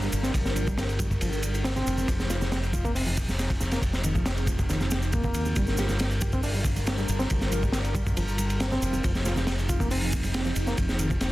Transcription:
Already playing: G3 D4 F4 A#4
0.02 G3, snare, shaker
0.13 G1, ride, shaker
0.23 C4, snare, shaker
0.34 G1, kick, ride, shaker
0.46 snare, shaker
0.55 F3, ride, high conga, shaker
0.67 G3, kick, low conga, shaker
0.78 snare, ride, shaker
0.89 ride, shaker
0.99 G3, kick, ride, high conga, shaker
1.11 kick, shaker
1.21 G1 F3, ride, shaker
1.33 shaker
1.43 ride, high conga, shaker
1.54 ride, shaker
1.64 C4, snare, ride, shaker
1.76 C4, snare, low conga, shaker
1.87 F1, ride, shaker
1.97 high conga, low conga, shaker
2.08 F1 F3 C4 D#4 G#4, kick, ride, shaker
2.20 snare, shaker
2.30 F4, snare, ride, high conga, shaker
2.41 snare, low conga, shaker
2.52 snare, ride, shaker
2.63 shaker
2.73 F4, kick, ride, high conga, shaker
2.85 A#3, kick, shaker
2.95 C4, open hi-hat, shaker
3.06 F3, shaker
3.17 kick, ride, shaker
3.28 snare, high conga, shaker
3.39 snare, ride, shaker
3.50 F3, kick, ride, shaker
3.60 F1, snare, shaker
3.71 A#3, snare, ride, shaker
3.82 F1, kick, ride, shaker
3.93 snare, shaker
4.04 D#3, ride, high conga, shaker
4.15 F3, kick, low conga, shaker
4.26 snare, ride, shaker
4.37 ride, shaker
4.46 F3, kick, ride, high conga, shaker
4.59 kick, shaker
4.69 F1 D#3, snare, ride, shaker
4.81 snare, shaker
4.91 snare, ride, high conga, shaker
5.02 shaker
5.13 A#3, kick, ride, shaker
5.23 A#3, kick, low conga, shaker
5.34 D#2, ride, shaker
5.45 high conga, low conga, shaker
5.56 G1 G3 D4 F4 A#4, kick, ride, shaker
5.67 snare, shaker
5.77 G4, snare, ride, high conga, shaker
5.89 snare, low conga, shaker
5.99 snare, ride, shaker
6.11 shaker
6.21 G4, kick, ride, high conga, shaker
6.32 C4, kick, shaker
6.43 D4, open hi-hat, shaker
6.54 G3, shaker
6.64 kick, ride, shaker
6.76 ride, high conga, shaker
6.87 snare, ride, shaker
6.98 G3, snare, shaker
7.08 G1, ride, shaker
7.19 C4, snare, shaker
7.30 G1, kick, ride, shaker
7.41 snare, shaker
7.52 F3, ride, high conga, shaker
7.62 G3, kick, low conga, shaker
7.72 snare, ride, shaker
7.84 ride, shaker
7.95 G3, kick, ride, high conga, shaker
8.06 kick, shaker
8.17 G1 F3, ride, shaker
8.28 shaker
8.38 ride, high conga, shaker
8.50 ride, shaker
8.60 C4, snare, ride, shaker
8.72 C4, snare, low conga, shaker
8.82 F1, ride, shaker
8.93 high conga, low conga, shaker
9.03 F1 F3 C4 D#4 G#4, kick, ride, shaker
9.15 snare, shaker
9.25 F4, snare, ride, high conga, shaker
9.36 snare, low conga, shaker
9.47 snare, ride, shaker
9.59 shaker
9.69 F4, kick, ride, high conga, shaker
9.80 A#3, kick, shaker
9.91 C4, open hi-hat, shaker
10.02 F3, shaker
10.13 kick, ride, shaker
10.23 ride, high conga, shaker
10.34 snare, ride, shaker
10.45 F3, snare, shaker
10.56 F1, ride, shaker
10.67 A#3, snare, shaker
10.78 F1, kick, ride, shaker
10.89 snare, shaker
10.99 D#3, ride, high conga, shaker
11.10 F3, kick, low conga, shaker
11.21 snare, ride, shaker

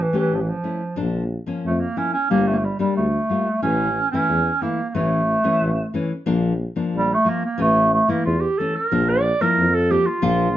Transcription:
0.02 E3
0.13 A3 C#4 G4
0.18 E3
0.31 A1 F3
0.41 E3
0.49 F3
0.63 A3 C#4 E4
0.96 A#1 F3 A#3 D4
1.46 F3 A#3 C#4
1.65 F2 A3
1.80 A#3
1.96 F3 A#3 C#4 E4
2.13 C#4
2.30 G1 G3 A#3 D4
2.48 A3
2.53 A3 A#3
2.65 G3
2.79 G3 A#3 D4
2.97 D2 A3
3.29 G3 A#3 F4
3.62 A1 E3 A3 C#4
4.12 E3 A3 C#4 E4
4.30 E2
4.62 E3 A3 A#3 E4
4.90 A#3
4.95 A1 E3 A3 C#4
5.44 E3 A3 C#4
5.62 A1
5.94 E3 A3 C#4
6.26 A#1 F3 A#3 D4
6.76 F3 A#3 D4
6.94 A#1 G3
7.14 A3
7.25 F3 A#3 F4
7.29 A#3
7.45 A#3
7.58 A1 E3 A3 C#4
7.62 A3
7.93 A3
8.08 E3 A3 A#3 E4
8.25 E2 F4
8.41 G4
8.58 E3 A3 C#4 A4
8.76 A#4
8.92 A#1 F3 A#3 D4
9.09 D5
9.41 F3 A#3 E4 A#4
9.57 F2
9.74 A4
9.90 F3 A#3 D4 G4
10.06 F4
10.22 A#1 F3 A#3 F4

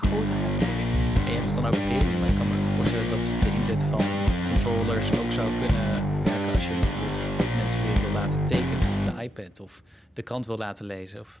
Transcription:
0.03 G1 G2 D3 G3, kick, open hi-hat
0.33 open hi-hat
0.59 A#1 A#2 F3 A#3, snare, open hi-hat
0.89 open hi-hat
1.16 G1 G2 D3 G3, kick, open hi-hat
1.43 G1 G2 D3, open hi-hat
1.71 G2 G3 D4 G4, snare, open hi-hat
2.00 F2 F3 C4 F4, kick, open hi-hat
2.28 G1 G2 D3 G3, kick, open hi-hat
2.57 open hi-hat
2.84 A#1 A#2 F3 A#3, snare, open hi-hat
3.15 open hi-hat
3.41 G1 G2 D3 G3, kick, open hi-hat
3.70 G1 G2 D3, open hi-hat
3.99 G2 G3 D4 G4, snare, open hi-hat
4.27 F2 F3 C4 F4, kick, open hi-hat
4.43 snare
4.55 G1 G2 D3 G3, kick, open hi-hat
4.85 open hi-hat
5.12 A#1 A#2 F3 A#3, snare, open hi-hat
5.41 open hi-hat
5.69 G1 G2 D3 G3, kick, open hi-hat
5.97 G1 G2 D3, open hi-hat
6.26 G2 G3 D4 G4, snare, open hi-hat
6.54 F2 F3 C4 F4, kick, open hi-hat
6.83 G1 G2 D3 G3, kick, open hi-hat
7.12 open hi-hat
7.39 A#1 A#2 F3 A#3, snare, open hi-hat
7.68 open hi-hat
7.95 G1 G2 D3 G3, kick, open hi-hat
8.23 G1 G2 D3, open hi-hat
8.51 F1 F2 C3 F3, snare, open hi-hat
8.82 G1 G2 D3 G3, kick, crash

